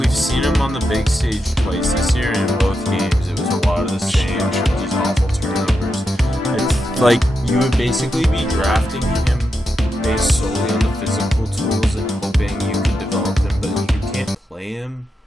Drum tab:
CC |----------------|----------------|----------------|----------------|
HH |xooxx-oxxxoxx-ox|xxoxx-oxx-oxx-ox|xooxx-oxx-oxx-ox|xxoxx-oxx-oxx-ox|
TB |xx-xxx-xxx-xxx-x|xx-xxx-xxx-xxx-x|xx-xxx-xxx-xxx-x|xx-xxx-xxx-xxx-x|
SD |-o--o-------o---|---oo-------o---|-o--o-------o---|---oo-------o---|
BD |o---o---oo--o---|o---o---o---o---|o---o---oo--o---|o---o---o---o---|

CC |----------------|x---------------|----------------|
HH |xooxxxoxxxoxxxox|xxoxx-oxx-oxx-ox|xooxx-oxx-oxx-ox|
TB |xx-xxx-xxx-xxx-x|xx-xxx-xxx-xxx-x|xx-xxx-xxx-xxx-x|
SD |-o--o-------o---|---oo-------o---|-o--o-------o---|
BD |o---o---oo--o---|o---o---o---o---|o---o---oo--o---|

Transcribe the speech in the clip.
we've seen him on the big stage twice this year, and in both games, it was a lot of the same. These awful turnovers. It's like you would basically be drafting him based solely on the physical tools and hoping you could develop him, but you can't play him